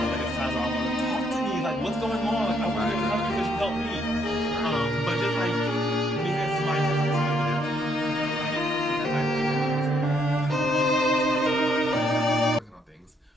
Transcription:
Already playing: cello D#2, viola A#3, violin D#5
0.03 violin D4
0.29 viola C4, violin D#4
1.31 violin C4
1.82 cello D2, viola A#3, violin D4 F5
2.79 violin F4
3.29 cello D#2, viola A#3, violin G4 D#5
4.24 violin G#4
4.72 cello A#2, viola D4, violin A#4 D5
5.67 violin G#4
6.16 cello D3, viola A#3, violin G4 D5
7.14 violin F4
7.61 cello D#3, violin D#4 D#5
8.56 violin F4
9.04 cello D3, viola A#3, violin G4 C5
9.54 viola C4, violin A#4
10.02 viola D4, violin F5
10.49 cello C3, viola D#4, violin C5 D#5
11.46 violin A#4
11.92 cello A#2, violin D5 G5

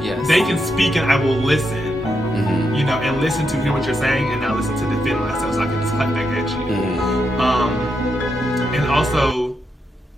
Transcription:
Already playing: double bass section A1, grand piano A2 C#4 F#4 C#5 F#5 A5, cello section A3, viola section C#4, french horn section C#4 F#4, clarinet F#4, violin section F#4 A4, oboe C#5, flute A5
0.17 cello section B3, grand piano F#4 B5, flute B5
0.38 cello section C#4, grand piano A4 F#5 A5 C#6, flute C#6
0.60 grand piano C#4
0.81 grand piano A4
1.01 grand piano C#4
1.21 grand piano A4
1.43 grand piano F#4
1.64 grand piano A4
1.83 grand piano F#4
2.03 grand piano A2 B4 D#5 F#5, cello section F#3, french horn section B3 D#4, viola section D#4, clarinet D#4, oboe B4, violin section B4, flute F#5
2.24 grand piano F#4
2.46 cello section A3, grand piano D#4 A5, flute A5
2.66 grand piano F#4
2.85 cello section B3, grand piano B4 D#5 F#5 B5, flute B5
3.06 grand piano D#4
3.27 cello section G#3, grand piano B4 G#5, flute G#5
3.47 grand piano D#4
3.67 cello section A3, grand piano B4 F#5 A5, flute A5
3.71 grand piano D#5
3.88 grand piano F#4
4.09 cello section B3, grand piano B4 B5, flute B5
4.29 grand piano F#4
4.49 double bass section G#1, grand piano G#2 C#6, viola section B3, cello section C#4, french horn section E4, clarinet E4, violin section G#4, flute C#6
4.69 grand piano G#4
4.89 grand piano B3
5.10 cello section D#4, grand piano G#4 D#6, flute D#6
5.30 cello section E4, grand piano B4 E6, flute E6
5.34 grand piano G#5 B5
5.52 grand piano B3
5.72 grand piano B4
5.93 grand piano B3
6.15 grand piano B4
6.36 grand piano G#4
6.56 grand piano B4
6.77 grand piano G#4
6.97 grand piano B1 G#5 B5 D#6, double bass section B1, french horn section B3 G#4, cello section D#4, clarinet G#4, violin section B4, oboe B4, flute D#6
7.18 grand piano G#4
7.38 grand piano B3
7.59 grand piano G#4
7.78 grand piano B4
8.00 grand piano B3
8.20 cello section G#4, grand piano B4 G#6, flute G#6
8.41 grand piano B3
8.60 cello section F#4, grand piano B4 F#6, flute F#6
8.82 grand piano G#4
9.04 grand piano B4
9.24 grand piano G#4

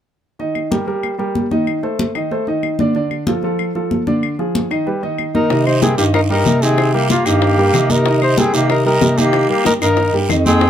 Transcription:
0.39 grand piano D#3 D#4 D#5, high conga
0.55 high conga, claves
0.71 grand piano G3 G4 A#4, high conga
0.87 grand piano G3 G4 A#4, high conga
1.03 high conga, claves
1.18 grand piano G3 G4 A#4, high conga
1.35 high conga
1.51 grand piano D#3 D#4 D#5, high conga
1.67 high conga, claves
1.83 grand piano A3 A4 C5, high conga
1.99 high conga
2.15 grand piano D#3 D#4 D#5, high conga, claves
2.31 grand piano A3 A4 C5, high conga
2.47 grand piano D#3 D#4 D#5, high conga
2.63 high conga, claves
2.79 grand piano D3 D4 D5, high conga
2.95 grand piano D3 D4 D5, high conga
3.11 high conga, claves
3.27 grand piano F3 F4 A4, high conga
3.43 grand piano F3 F4 A4, high conga
3.59 high conga, claves
3.75 grand piano F3 F4 A4, high conga
3.91 high conga
4.07 grand piano D3 D4 D5, high conga
4.23 high conga, claves
4.39 grand piano F3 F4 G#4, high conga
4.55 high conga
4.70 grand piano D#3 D#4 D#5, high conga, claves
4.86 grand piano G3 G4 B4, high conga
5.03 grand piano D#3 D#4 D#5, high conga
5.18 high conga, claves
5.34 grand piano D#3 D#4 D#5, tenor saxophone D#4, trumpet A#4, high conga
5.50 bass clarinet C3, grand piano D#3 D#4 D#5, high bongo, high conga, long guiro
5.66 tenor saxophone D#4, trumpet C5, high bongo, high conga, claves
5.82 grand piano G3 G4 A#4, tenor saxophone C4, trumpet G#4, high bongo, high conga, short guiro
5.98 bass clarinet G2, grand piano D#3 D#4 D#5, tenor saxophone A#3, trumpet G4, high bongo, high conga, short guiro
6.14 tenor saxophone D#4, trumpet A#4, high bongo, high conga, long guiro, claves
6.30 grand piano G3 G4 A#4, tenor saxophone D#4, trumpet A#4, high bongo, high conga
6.46 bass clarinet C3, high bongo, low bongo, high conga, short guiro
6.62 grand piano D#3 D#4 D#5, tenor saxophone C4, trumpet G#4, short guiro
6.78 high bongo, high conga, long guiro, claves
6.94 grand piano G3 G4 A#4, tenor saxophone A#3, trumpet G4, high bongo, high conga
7.10 tenor saxophone A#3, trumpet F4, high bongo, high conga, short guiro
7.25 bass clarinet G2, grand piano D#3 D#4 D#5, tenor saxophone A#3, trumpet G4, high bongo, high conga, short guiro, claves
7.42 high bongo, high conga, long guiro
7.58 grand piano G3 G4 A#4, high bongo, high conga
7.73 bass clarinet C3, grand piano D#3 D#4 D#5, high bongo, low bongo, high conga, short guiro, claves
7.90 tenor saxophone D#4, trumpet A#4, high conga, short guiro
8.06 grand piano D#3 D#4 D#5, high bongo, high conga, long guiro
8.22 tenor saxophone D#4, trumpet C5, high bongo, high conga, claves
8.38 grand piano G3 G4 A#4, tenor saxophone C4, trumpet G#4, high bongo, high conga, short guiro
8.53 bass clarinet C3, grand piano D#3 D#4 D#5, tenor saxophone A#3, trumpet G4, high bongo, high conga, short guiro
8.70 tenor saxophone D#4, trumpet A#4, high bongo, high conga, long guiro, claves
8.85 grand piano G3 G4 A#4, tenor saxophone D#4, trumpet A#4, high bongo, high conga
9.01 bass clarinet C3, high bongo, low bongo, high conga, short guiro
9.17 grand piano D#3 D#4 D#5, tenor saxophone A#3, trumpet G4, high conga, short guiro
9.33 high bongo, high conga, long guiro, claves
9.49 grand piano G3 G4 A#4, tenor saxophone A#3, trumpet G4, high bongo, high conga
9.65 tenor saxophone D#4, trumpet A#4, high bongo, high conga, short guiro
9.81 bass clarinet G2, grand piano D#3 D#4 D#5, tenor saxophone D#4, trumpet A#4, high bongo, high conga, short guiro, claves
9.97 high bongo, high conga, long guiro
10.13 bass clarinet G2, grand piano G3 G4 A#4, high bongo, high conga
10.29 bass clarinet F2, grand piano D#3 D#4 D#5, high bongo, low bongo, high conga, short guiro, claves
10.46 tenor saxophone C4, trumpet G#4, high conga, short guiro
10.61 grand piano D#3 D#4 D#5, high bongo, high conga, long guiro

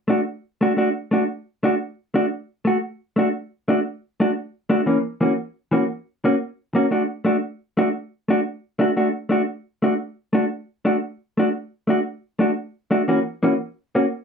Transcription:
0.08 clean electric guitar A3 D4 F#4
0.61 clean electric guitar A3 D4 F#4
0.77 clean electric guitar A3 D4 F#4
1.11 clean electric guitar A3 D4 F#4
1.63 clean electric guitar A3 D4 F#4
2.14 clean electric guitar A3 D4 F#4
2.65 clean electric guitar A3 F#4
3.16 clean electric guitar A3 D4 F#4
3.68 clean electric guitar A3 D4 F#4
4.20 clean electric guitar A3 D4 F#4
4.70 clean electric guitar A3 D4 F#4
4.86 clean electric guitar E3 A#3 C#4, muted clean electric guitar stroke
5.21 clean electric guitar E3 A#3 C#4 F#4
5.71 clean electric guitar E3 A#3 C#4 F#4
6.24 clean electric guitar A#3 C#4 F#4, muted clean electric guitar stroke
6.73 clean electric guitar A#3 C#4 F#4, muted clean electric guitar stroke
6.91 clean electric guitar A3 D4 F#4
7.25 clean electric guitar A3 D4 F#4
7.77 clean electric guitar A3 D4 F#4
8.28 clean electric guitar A3 D4 F#4
8.79 clean electric guitar A3 D4 F#4
8.97 clean electric guitar A3 D4 F#4
9.29 clean electric guitar A3 D4 F#4
9.82 clean electric guitar A3 D4 F#4
10.33 clean electric guitar A3 D4 F#4
10.85 clean electric guitar A3 D4 F#4
11.38 clean electric guitar A3 D4 F#4
11.87 clean electric guitar A3 D4 F#4
12.39 clean electric guitar A3 D4 F#4
12.91 clean electric guitar A3 D4 F#4
13.08 clean electric guitar E3 A#3 C#4 F#4
13.43 clean electric guitar E3 A#3 C#4 F#4
13.95 clean electric guitar A#3 C#4 F#4

